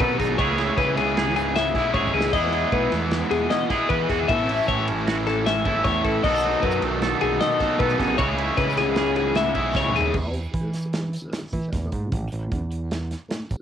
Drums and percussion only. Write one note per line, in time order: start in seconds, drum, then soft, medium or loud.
0.00 kick loud
0.00 ride loud
0.20 kick medium
0.20 ride medium
0.39 kick loud
0.39 ride loud
0.58 snare soft
0.58 ride medium
0.78 kick loud
0.78 ride medium
0.97 ride medium
1.17 snare loud
1.17 ride loud
1.36 ride medium
1.56 snare loud
1.56 ride loud
1.75 kick medium
1.75 snare soft
1.75 ride medium
1.94 kick loud
2.07 kick medium
2.21 snare loud
2.33 kick loud
2.33 ride loud
2.33 crash medium
2.53 ride medium
2.72 kick loud
2.72 ride medium
2.92 snare soft
2.92 ride medium
3.11 snare loud
3.11 ride medium
3.31 ride medium
3.51 snare loud
3.51 ride loud
3.70 kick medium
3.70 snare soft
3.70 ride medium
3.90 kick loud
3.90 ride loud
4.10 kick medium
4.10 snare soft
4.10 ride medium
4.29 kick loud
4.29 ride loud
4.49 ride medium
4.68 kick medium
4.68 ride medium
4.88 ride medium
5.07 snare loud
5.07 ride loud
5.27 snare soft
5.27 ride medium
5.46 snare loud
5.46 ride loud
5.65 kick medium
5.65 ride medium
5.85 kick loud
5.85 snare soft
5.85 ride medium
6.05 kick medium
6.05 ride medium
6.24 kick loud
6.24 crash loud
6.44 ride medium
6.63 kick loud
6.63 ride medium
6.82 ride medium
7.02 snare loud
7.02 ride loud
7.21 ride medium
7.40 snare loud
7.40 ride loud
7.60 kick medium
7.60 snare soft
7.60 ride medium
7.80 kick loud
7.80 ride loud
7.99 kick medium
7.99 snare soft
7.99 ride medium
8.19 kick loud
8.19 ride loud
8.38 ride medium
8.57 kick loud
8.57 snare soft
8.57 ride medium
8.77 snare soft
8.77 ride medium
8.96 snare loud
8.96 ride medium
9.16 ride medium
9.35 snare loud
9.35 ride medium
9.55 kick medium
9.55 ride medium
9.75 kick loud
9.75 snare medium
9.89 mid tom medium
10.01 floor tom loud
10.14 kick loud
10.14 crash medium
10.34 closed hi-hat medium
10.54 kick medium
10.54 closed hi-hat medium
10.74 snare soft
10.74 closed hi-hat medium
10.93 snare loud
10.93 closed hi-hat medium
11.13 closed hi-hat medium
11.33 snare loud
11.33 closed hi-hat medium
11.53 kick medium
11.53 closed hi-hat medium
11.73 kick medium
11.73 snare soft
11.73 closed hi-hat medium
11.92 kick medium
11.92 closed hi-hat medium
12.12 kick loud
12.12 closed hi-hat medium
12.32 closed hi-hat soft
12.52 kick medium
12.52 closed hi-hat medium
12.71 closed hi-hat medium
12.91 snare medium
12.91 closed hi-hat medium
13.11 snare soft
13.11 closed hi-hat medium
13.30 snare loud
13.30 closed hi-hat medium
13.51 kick medium
13.51 closed hi-hat medium